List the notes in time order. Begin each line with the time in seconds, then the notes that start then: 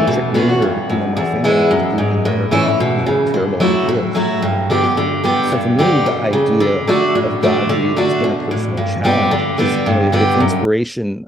0.07 B2
0.34 D3 B3 C#4 F#4
0.49 C#4 F#4
0.62 G2
0.90 F#2
1.17 E2
1.44 E3 G#3 B3 E4
1.71 F#2
1.98 G#2
2.25 A2
2.51 E3 A3 C#4 E4
2.66 C#4 E4
2.80 B2
3.06 C#3
3.34 D3
3.60 F#3 A3 E4 F#4
3.89 A2
4.15 F#3 A3 E4 F#4
4.42 G2
4.70 D3 G3 B3 G4
4.83 B3 G4
4.97 D3
5.24 D3 G3 B3 G4
5.52 G2
5.79 D3 G3 B3 G4
6.06 B2
6.33 C#3
6.60 D3
6.87 D3 A3 D4 F#4
7.15 A2
7.43 D3 A3 D4 F#4
7.69 D3
7.96 D3 A3 D4 F#4
8.24 B2
8.51 A2
8.77 G2
9.04 D3 G3 B3 G4
9.31 D3
9.58 D3 G3 B3 G4
9.86 G2
10.12 D3 G3 B3 G4
10.40 F#2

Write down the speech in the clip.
to trick me or you know my family into believing their you know terrible ideas. So for me the idea of god breathe has been a personal challenge because you know if inspiration